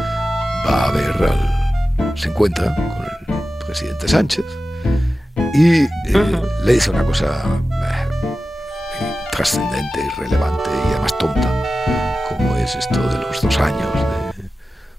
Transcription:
Already playing: A1 E5
0.15 A5
0.41 C6
0.67 E1 E3 A3 C#4 E4 C#6
0.95 A1
1.20 E1 E3 A3 C#4 E4 G5
1.73 F5
1.98 D2 D3 F3 A3 D4 E4 E5
2.27 D5
2.52 F5
2.76 A1 D3 F3 A3 D4 E4
3.04 E5
3.28 D2 D3 F3 A3 D4 E4 D5
4.07 E2 B2 E3 G#3 B3 E4 A#4
4.35 B4
4.84 B1 B2 E3 G#3 B3 E4
5.36 E2 B2 E3 G#3 B3 E4 G#5
5.91 F#5
5.96 F#1
6.03 G1
6.09 G#1
6.15 A1 D3 G3 D4 E4 E5
6.41 D5
6.92 E1 E3 G3 C#4 E4 C#5
7.20 A1
7.44 E1 E3 G3 C#4 E4 C#5
7.71 E5
7.97 C#5
8.10 D5
8.22 D3 A3 D4 F4
8.74 G5
9.00 D3 A3 D4 F4
9.26 F5
9.52 D3 A3 D4 F4 A5
9.78 G5
9.91 A5
10.30 D2 D3 A3 D4 F#4 A4 C#5
10.58 F#4 A4 D5
10.83 A1 D3 A3 D4 F#4
11.11 E5
11.35 B1 B2 D#3 A3 B3 F#4 A4 D#5 F#5
11.63 D#5 F#5 A5
11.86 F#1 B2 D#3 A3 B3 F#4
12.13 G5
12.38 B1 B2 E3 G3 B3 E4 B4 F#5
12.90 B1 B2 E3 G3 B3 E4 G4 B4 E5
13.42 C#2 C#3 E3 A3 C#4 E4 A4 C#5
13.93 C#2 C#3 E3 A3 C#4 E4

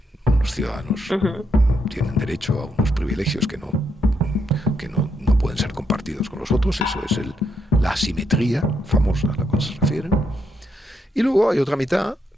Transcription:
0.27 taiko, taiko low-mid, taiko high
0.43 taiko high
0.59 taiko high
0.75 taiko low-mid
0.90 taiko high
1.07 taiko high
1.22 taiko low-mid, taiko high
1.39 taiko high
1.54 taiko, taiko high
1.69 taiko low-mid
1.85 taiko high
2.00 taiko low-mid, taiko high
2.17 taiko low-mid, taiko high
2.33 taiko high
2.48 taiko low-mid, taiko high
2.64 taiko high
2.79 taiko, taiko mid, taiko high
2.96 taiko high
3.11 taiko high
3.26 taiko mid
3.42 taiko high
3.58 taiko high
3.73 taiko mid, taiko high
3.89 taiko high
4.03 taiko, taiko high
4.20 taiko mid, taiko high
4.35 taiko high
4.51 taiko mid, taiko high
4.67 taiko mid, taiko high
4.82 taiko high
4.97 taiko mid, taiko high
5.13 taiko high
5.27 taiko, taiko low-mid, taiko high
5.44 taiko low-mid, taiko high
5.59 taiko low-mid, taiko high
5.90 taiko high
6.05 taiko high
6.20 taiko high
6.35 taiko high
6.51 taiko, taiko low-mid, taiko high
6.66 taiko high
6.81 taiko rim, taiko high
6.96 taiko high
7.11 taiko low-mid, taiko high
7.26 taiko high
7.42 taiko high
7.57 taiko high
7.72 taiko, taiko low-mid, taiko mid, taiko high
7.88 taiko high
8.03 taiko high
8.18 taiko high
8.32 taiko low-mid, taiko mid, taiko high
8.49 taiko high
8.63 taiko low-mid, taiko mid, taiko high
8.79 taiko high
8.92 taiko, taiko low-mid, taiko mid, taiko high
9.08 taiko low-mid, taiko mid, taiko high
9.23 taiko low-mid, taiko mid, taiko high
9.38 taiko low-mid, taiko mid, taiko high
9.53 taiko low-mid, taiko mid, taiko high
9.69 taiko high
9.83 taiko low-mid, taiko mid, taiko high
9.98 taiko high
10.12 taiko, taiko low-mid, taiko mid, taiko high

